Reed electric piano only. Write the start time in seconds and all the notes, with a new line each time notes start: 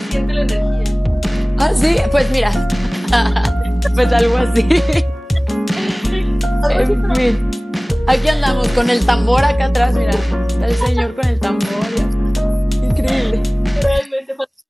0.10 G#3 A#3 C#4
0.14 F4
1.23 G#3 A#3 C#4 F4
2.54 F#3 A#3 C#4 F4
3.06 F#3 A#3 C#4
3.11 G#4
4.02 F#3 A#3 C#4 D#4
4.37 F#3 A#3 C#4 F4
5.48 G#3 A#3 C#4 G#4
6.02 G#3 A#3 C#4
6.07 F4
7.15 G#3 A#3 C#4 F4
8.45 F#3 A#3 C#4 F4
8.99 F#3 A#3 C#4
9.04 G#4
9.93 F#3 A#3 C#4 D#4
10.31 F#3 A#3 C#4 F4
11.41 G#3 A#3 C#4 G#4
11.95 G#3 A#3 C#4
11.99 F4
13.07 G#3 A#3 C#4 F4